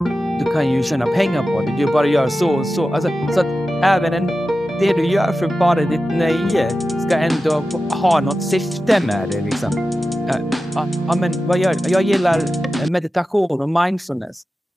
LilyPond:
<<
  \new Staff \with { instrumentName = "Steel-string acoustic guitar" } { \time 4/4 \key g \minor \tempo 4 = 149 g'4 bes'4 r8 bes'8 f'8 bes'8 | g'8 bes'4 a'2 g'8 | bes'4 d''4 r8 d''8 bes'8 d''8 | bes'8 d''4 f'4. g'8 f'8 |
r1 | r1 | r1 | r1 | }
  \new Staff \with { instrumentName = "Synth keys" } { \time 4/4 \key g \minor <f bes g'>1~ | <f bes g'>1 | <d bes f'>1~ | <d bes f'>2~ <d bes f'>8 <d bes f'>4. |
<f bes g'>1~ | <f bes g'>1 | <d bes f'>1~ | <d bes f'>2~ <d bes f'>8 <d bes f'>4. | }
  \new Staff \with { instrumentName = "Analog synth pad" } { \clef bass \time 4/4 \key g \minor << { <d bes f'>1~ | <d bes f'>1~ | <d bes f'>1~ | <d bes f'>1 |
<d bes f'>1~ | <d bes f'>1~ | <d bes f'>1~ | <d bes f'>1 | } \\ { g1~ | g1 | f1~ | f1 |
g1~ | g1 | f1~ | f1 | } >> }
  \new DrumStaff \with { instrumentName = "Drums" } \drummode { \time 4/4 r4 r4 r4 r4 | r4 r4 r4 r4 | r4 r4 r4 r4 | r4 r4 r4 r4 |
hh8 hh16 hh16 hh8 hh8 <hc hh sn>8 hh8 hh8 hh8 | hh8 <hh hho>16 hh16 hh8 hh8 <hc hh sn>8 hh8 hh8 <hc hh sn>8 | hh8 hh16 hh16 hh8 hh8 <hc hh sn>8 hh8 hh8 hh8 | hh8 <hh hho>16 hh16 hh32 hh32 hh32 hh32 hh8 \tuplet 3/2 { <hc hh sn>16 r16 r16 hh16 hh16 hh16 } hh16 ss16 <hc hh sn>16 sn16 | }
>>